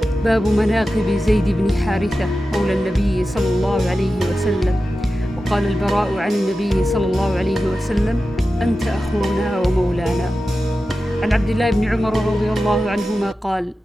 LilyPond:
<<
  \new Staff \with { instrumentName = "Synth keys" } { \time 4/4 \key ces \lydian \tempo 4 = 72 bes'4 bes'4 f'4 ces''4 | bes'8 aes'4 ges'4. ces''4 | bes'4 bes'4 f'4 ces''4 | bes'4 bes'4 ges'8 aes'16 bes'16 ces''4 | }
  \new Staff \with { instrumentName = "Clean electric guitar" } { \time 4/4 \key ces \lydian <des f bes ees'>8 <des f bes ees'>8 <des f bes ees'>16 <f bes ees'>16 <des f bes ees'>16 <f bes ees'>8 <f bes ees'>16 <des f bes ees'>16 <f bes ees'>16 <des f bes ees'>16 <f bes ees'>16 <ces ges ees'>8 | <ces ges bes ees'>8 <ces ges bes ees'>8 <ces ges bes ees'>16 <ges bes ees'>16 <ces ges bes ees'>16 <ges bes ees'>8 <ges bes ees'>16 <ces ges bes ees'>16 <ges bes ees'>16 <ces ges bes ees'>16 <ges bes ees'>16 <ces ges ees'>8 | <des f bes ees'>8 <des f bes ees'>8 <des f bes ees'>16 <f bes ees'>16 <des f bes ees'>16 <f bes ees'>8 <f bes ees'>16 <des f bes ees'>16 <f bes ees'>16 <des f bes ees'>16 <f bes ees'>16 <ces ges ees'>8 | <ces ges bes ees'>8 <ces ges bes ees'>8 <ces ges bes ees'>16 <ges bes ees'>16 <ces ges bes ees'>16 <ges bes ees'>8 <ges bes ees'>16 <ces ges bes ees'>16 <ges bes ees'>16 <ces ges bes ees'>16 <ges bes ees'>16 <ces ges ees'>8 | }
  \new Staff \with { instrumentName = "Picked electric bass" } { \clef bass \time 4/4 \key ces \lydian des,8 des,8 aes,,8 bes,,8 f,8 des,4 ces,8 | ces,8 ces,8 ges,,8 aes,,8 bes,,8 ces,4 r8 | des,8 des,8 aes,,8 bes,,8 f,8 des,4 ces,8 | ces,8 ces,8 ges,,8 aes,,8 bes,,8 ces,4 r8 | }
  \new DrumStaff \with { instrumentName = "Drums" } \drummode { \time 4/4 <hh bd>8 hh8 <hh ss>8 <hh bd>8 <hh bd>8 <hh ss>8 <hh ss>8 <hh bd>8 | hh8 hh8 <hh ss>8 <hh bd>8 <hh bd>8 <hh ss>8 <hh ss>8 hh8 | <hh bd>8 hh8 <hh ss>8 <hh bd>8 <hh bd>8 <hh ss>8 <hh ss>8 <hh bd>8 | hh8 hh8 <hh ss>8 <hh bd>8 <hh bd>8 <hh ss>8 <hh ss>8 hh8 | }
>>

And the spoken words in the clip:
باب مناقب زيد بن حارثة مولى النبي صلى الله عليه وسلم. وقال البراء عن النبي صلى الله عليه وسلم أنت أخونا ومولانا. عن عبد الله بن عمر رضي الله عنهما قال